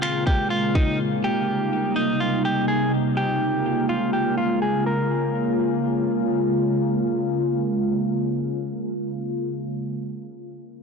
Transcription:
Already playing: ambient pad C#3 G#3 A#3 F4
0.02 clean electric guitar F4, finger snap
0.27 clean electric guitar G4, kick
0.50 clean electric guitar F4
0.75 clean electric guitar D#4, kick
0.99 ambient pad C3 G3 A#3 D#4
1.24 clean electric guitar G4
1.96 clean electric guitar D#4
2.20 clean electric guitar F4
2.45 clean electric guitar G4
2.68 clean electric guitar G#4
2.93 ambient pad C#3 G#3 A#3 F4
3.17 clean electric guitar G4
3.89 clean electric guitar F4
4.13 clean electric guitar G4
4.38 clean electric guitar F4
4.62 clean electric guitar G#4
4.86 ambient pad C#3 G#3 A#3 F4, clean electric guitar A#4

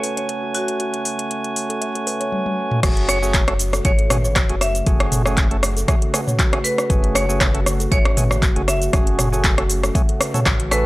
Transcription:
Already playing: analog synth pad C#3 A3 F#4 C#5, tonewheel organ A3 C#4 F#4 G#5, marimba C#5
0.03 kalimba B4, open hi-hat
0.17 kalimba C#5, closed hi-hat
0.29 kalimba F#4, closed hi-hat
0.42 kalimba F#4
0.54 marimba F#4, open hi-hat
0.68 closed hi-hat
0.80 kalimba F#4, closed hi-hat
0.94 closed hi-hat
1.05 open hi-hat
1.19 closed hi-hat
1.31 closed hi-hat
1.44 closed hi-hat
1.56 open hi-hat
1.70 kalimba A4, closed hi-hat
1.81 kalimba E5, closed hi-hat
1.95 kalimba A4, closed hi-hat
2.07 kalimba B4, open hi-hat
2.20 kalimba C#5, closed hi-hat
2.32 high tom
2.46 high tom
2.71 mid tom
2.83 analog synth bass F#1, analog synth pad C#3 A3 F#4, tonewheel organ A3 C#4 F#4 G#4, kalimba F#4, kick, cross-stick, closed hi-hat, crash, shaker
2.97 closed hi-hat
3.09 marimba C#5, cross-stick, open hi-hat, shaker
3.22 tonewheel organ A3 C#4 F#4 G#4, shaker
3.34 kick, clap, closed hi-hat, shaker
3.48 tonewheel organ A3 C#4 F#4 A4, cross-stick, closed hi-hat
3.59 open hi-hat, shaker
3.73 kalimba A4, cross-stick, closed hi-hat, shaker
3.85 analog synth bass G#1, tonewheel organ A3 C#4 F#4 G#4, marimba C#5, kalimba E5, kick, closed hi-hat, shaker
3.99 kalimba A4, closed hi-hat
4.10 tonewheel organ A3 C#4 F#4 G#4, kalimba B4, cross-stick, mid tom, open hi-hat, shaker
4.24 kalimba C#5, shaker
4.36 kalimba F#4, kick, cross-stick, clap, closed hi-hat, shaker
4.49 analog synth bass F#1, tonewheel organ A3 C#4 F#4 G#4, kalimba F#4, closed hi-hat
4.61 marimba E5, cross-stick, open hi-hat, shaker
4.75 closed hi-hat, shaker
4.87 analog synth bass F#1, tonewheel organ A3 C#4 F#4 G#4, kalimba F#4, kick, closed hi-hat, shaker
5.00 cross-stick, closed hi-hat
5.12 mid tom, open hi-hat, shaker
5.26 tonewheel organ A3 C#4 F#4 G#4, cross-stick, shaker
5.37 kick, clap, closed hi-hat, shaker
5.51 tonewheel organ A3 C#4 F#4 A4, closed hi-hat
5.63 cross-stick, open hi-hat, shaker
5.77 kalimba A4, closed hi-hat, shaker
5.88 tonewheel organ A3 C#4 F#4 G#4, kalimba E5, kick, cross-stick, closed hi-hat, shaker
6.02 kalimba A4, closed hi-hat
6.14 tonewheel organ A3 C#4 F#4 G#4, kalimba B4, cross-stick, open hi-hat, shaker
6.27 kalimba C#5, mid tom, shaker
6.39 kalimba F#4, kick, clap, closed hi-hat, shaker
6.53 tonewheel organ A3 C#4 F#4 G#4, kalimba F#4, cross-stick, closed hi-hat
6.64 marimba B4, open hi-hat, shaker
6.78 cross-stick, closed hi-hat, shaker
6.90 analog synth bass F#1, tonewheel organ A3 C#4 F#4 G#4, kalimba F#4, kick, closed hi-hat, shaker
7.04 closed hi-hat
7.15 marimba C#5, cross-stick, open hi-hat, shaker
7.29 tonewheel organ A3 C#4 F#4 G#4, shaker
7.41 kick, cross-stick, clap, closed hi-hat, shaker
7.54 tonewheel organ A3 C#4 F#4 A4, closed hi-hat
7.66 cross-stick, open hi-hat, shaker
7.80 kalimba A4, closed hi-hat, shaker
7.91 analog synth bass G#1, tonewheel organ A3 C#4 F#4 G#4, marimba C#5, kalimba E5, kick, closed hi-hat, shaker
8.05 kalimba A4, cross-stick, closed hi-hat
8.17 tonewheel organ A3 C#4 F#4 G#4, kalimba B4, mid tom, open hi-hat, shaker
8.31 kalimba C#5, cross-stick, shaker
8.42 kalimba F#4, kick, clap, closed hi-hat, shaker
8.56 analog synth bass F#1, tonewheel organ A3 C#4 F#4 G#4, kalimba F#4, closed hi-hat
8.68 marimba E5, cross-stick, open hi-hat, shaker
8.82 closed hi-hat, shaker
8.93 analog synth bass F#1, tonewheel organ A3 C#4 F#4 G#4, kick, cross-stick, closed hi-hat, shaker
9.07 closed hi-hat
9.19 cross-stick, mid tom, open hi-hat, shaker
9.32 tonewheel organ A3 C#4 F#4 G#4, shaker
9.44 kick, clap, closed hi-hat, shaker
9.58 tonewheel organ A3 C#4 F#4 A4, cross-stick, closed hi-hat
9.70 open hi-hat, shaker
9.83 kalimba A4, cross-stick, closed hi-hat, shaker
9.95 tonewheel organ A3 C#4 F#4 G#4, kalimba E5, kick, closed hi-hat, shaker
10.09 kalimba A4, closed hi-hat
10.21 kalimba B4, cross-stick, open hi-hat, shaker
10.34 tonewheel organ A3 C#4 F#4 A4, kalimba C#5, closed hi-hat, mid tom, shaker
10.46 analog synth bass A1, kalimba F#4, kick, cross-stick, clap, closed hi-hat, shaker
10.60 kalimba F#4, closed hi-hat
10.71 tonewheel organ A3 C#4 F#4 A4, marimba B4, cross-stick, open hi-hat, shaker

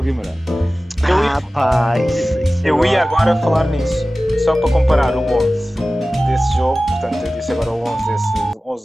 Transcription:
Already playing: upright bass D2
0.23 upright bass E2, hi-hat pedal, ride
0.47 grand piano F3 B3 E4 A4 D5, ride
0.60 upright bass F2
0.97 upright bass D2, hi-hat pedal, ride
1.21 snare
1.34 upright bass G2, ride
1.60 vibraphone E5
1.71 upright bass B2, vibraphone D5, hi-hat pedal, ride
1.94 grand piano E3 A3 D4 G4 C5, vibraphone C5, ride
2.08 upright bass A2, snare, ride
2.31 kick
2.43 upright bass F2, hi-hat pedal, ride
2.81 upright bass G2, ride
2.85 vibraphone G5
2.98 vibraphone A5
3.10 vibraphone G5
3.18 upright bass A2, vibraphone F5, hi-hat pedal, ride
3.42 grand piano E3 A3 D4 G4 C5, vibraphone E5
3.54 upright bass C2, vibraphone D5, ride
3.79 vibraphone C5, snare
3.90 upright bass A1, hi-hat pedal, ride
3.96 vibraphone B4
4.15 vibraphone A4, ride
4.28 upright bass A#1, ride
4.33 vibraphone A#4
4.55 vibraphone D5
4.65 upright bass C2, snare, hi-hat pedal, ride
4.71 vibraphone C5
4.89 grand piano G3 C4 F4 A#4 D5, vibraphone D5, kick, ride
5.02 upright bass A#1, ride
5.08 vibraphone D#5
5.26 vibraphone A#4, snare
5.39 upright bass G#1, hi-hat pedal, ride
5.76 upright bass A#1, grand piano F3 A#3 D#4 G#4 C5, ride
5.81 vibraphone D#5
6.00 vibraphone F5, snare
6.13 upright bass C2, hi-hat pedal, ride
6.18 vibraphone G5
6.38 vibraphone G#5
6.50 upright bass D#2, vibraphone G5, ride
6.76 vibraphone G#5
6.88 upright bass F2, vibraphone F5, hi-hat pedal, ride
7.11 vibraphone D#5, snare
7.25 upright bass D#2, ride
7.48 snare
7.61 upright bass A#2, hi-hat pedal, ride
7.85 vibraphone A5, snare, ride
7.99 upright bass G#2, ride
8.03 vibraphone A#5
8.24 vibraphone A5
8.35 upright bass G2, vibraphone G#5, hi-hat pedal, ride

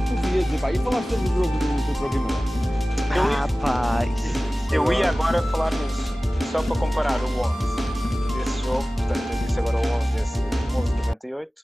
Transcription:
Already playing: sub bass A1, felt piano A3 C4 E4 G4, string section C4 G4 G5, flute G5
0.06 closed hi-hat
0.16 snare
0.23 flute G5, snare, closed hi-hat
0.40 closed hi-hat, open hi-hat
0.50 snare
0.58 sub bass G1, closed hi-hat
0.72 felt piano A3 C4 E4, kick, closed hi-hat
0.77 felt piano G4
0.84 sub bass E1, snare
0.92 snare, closed hi-hat, high conga
1.02 snare
1.09 sub bass A1, snare, closed hi-hat, open hi-hat
1.18 closed hi-hat, high conga
1.24 sub bass A1, felt piano A3 C4 E4, flute A5, kick, closed hi-hat
1.28 felt piano G4
1.36 closed hi-hat
1.44 closed hi-hat
1.52 snare
1.60 snare, closed hi-hat
1.70 closed hi-hat
1.78 flute A#5, closed hi-hat, open hi-hat
1.95 sub bass E1, flute C6, closed hi-hat
2.10 felt piano A3 C4 E4, kick, closed hi-hat
2.14 felt piano G4
2.29 sub bass A1, snare, closed hi-hat
2.38 kick, snare
2.46 closed hi-hat, open hi-hat
2.55 sub bass C2, high conga
2.61 sub bass A1, felt piano A3 C4 E4, flute G5, kick, closed hi-hat
2.66 felt piano G4
2.72 snare
2.81 closed hi-hat
2.90 snare
2.98 snare, closed hi-hat
3.15 closed hi-hat, open hi-hat
3.24 snare, high conga
3.32 sub bass G1, snare, closed hi-hat
3.41 closed hi-hat
3.48 felt piano A3 C4 E4 A4, kick, closed hi-hat
3.59 sub bass E1, snare
3.66 snare, closed hi-hat, high conga
3.74 sub bass A1, felt piano A3 C4 E4 C5, kick, closed hi-hat
3.83 flute A5, snare, closed hi-hat, open hi-hat
3.93 closed hi-hat, high conga
3.98 sub bass G1, string section G3 F5, felt piano A#3 D4 F4, flute A#5, kick, closed hi-hat
4.03 felt piano A3
4.10 closed hi-hat
4.17 closed hi-hat
4.27 snare
4.35 snare, closed hi-hat
4.45 closed hi-hat
4.52 closed hi-hat, open hi-hat
4.69 sub bass D2, flute D6, closed hi-hat
4.84 felt piano A#3 D4 F4, kick, closed hi-hat
4.88 felt piano A4
5.04 sub bass G1, snare, closed hi-hat
5.13 kick, snare
5.21 flute E6, closed hi-hat, open hi-hat
5.30 sub bass A#1, high conga
5.36 sub bass G1, felt piano A#3 D4 F4, flute E6, kick, closed hi-hat
5.40 felt piano A4
5.47 snare
5.54 flute D6, closed hi-hat
5.64 snare
5.71 snare, closed hi-hat
5.89 closed hi-hat, open hi-hat
5.98 snare
6.06 sub bass F1, closed hi-hat
6.21 felt piano A#3 D4 F4, kick, closed hi-hat
6.25 felt piano A4
6.32 sub bass D2, snare
6.41 snare, closed hi-hat, high conga
6.50 snare
6.58 sub bass G1, snare, closed hi-hat, open hi-hat
6.67 closed hi-hat, high conga
6.73 sub bass G1, felt piano A#3 D4 F4, flute A#5, kick, closed hi-hat
6.77 felt piano A3
6.84 closed hi-hat
6.91 closed hi-hat
7.01 snare
7.09 flute A#5, snare, closed hi-hat
7.18 flute C6, closed hi-hat
7.26 closed hi-hat, open hi-hat
7.43 sub bass D2, flute D6, closed hi-hat
7.58 felt piano A#3 D4 F4, kick, closed hi-hat
7.63 felt piano A4
7.78 sub bass G1, snare, closed hi-hat
7.87 kick, snare
7.94 flute D6, closed hi-hat, open hi-hat
8.04 sub bass A#1, high conga
8.10 sub bass G1, felt piano A#3 D4 F4, kick, closed hi-hat
8.14 felt piano A4
8.21 snare
8.29 flute C6, closed hi-hat, high conga
8.39 snare
8.46 snare, closed hi-hat
8.63 flute A#5, closed hi-hat, open hi-hat
8.72 snare, high conga
8.81 sub bass F1, flute A#5, closed hi-hat
8.96 felt piano A#3 D4 F4, flute G5, kick, closed hi-hat
9.00 felt piano A4
9.07 sub bass D2, snare
9.15 snare, closed hi-hat, high conga
9.32 sub bass G1, closed hi-hat, open hi-hat
9.41 high conga
9.47 sub bass C2, felt piano A#3 D4 F4, string section D4 A#4 F5, flute G5, kick, closed hi-hat
9.51 felt piano G4
9.59 closed hi-hat
9.66 closed hi-hat
9.76 snare
9.83 snare, closed hi-hat
9.93 closed hi-hat
10.01 closed hi-hat, open hi-hat
10.18 sub bass G1, flute A#5, closed hi-hat
10.33 felt piano A#3 D4 F4, kick, closed hi-hat
10.37 felt piano G4
10.52 sub bass C2, snare, closed hi-hat
10.61 kick, snare
10.69 flute C6, closed hi-hat, open hi-hat
10.78 sub bass F2, high conga
10.84 sub bass C2, felt piano A#3 D4 F4, flute A#5, kick, closed hi-hat
10.89 felt piano G4
10.96 snare
11.03 closed hi-hat

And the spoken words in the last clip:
Mas ia dizer, pá, e falar sobre o jogo do, contra o Guimarães? Eu ia- Ah, pá, isso, isso Eu ia agora falar nisso, só para comparar o 11 desse jogo, portanto eu disse agora o 11 desse 11 de 98.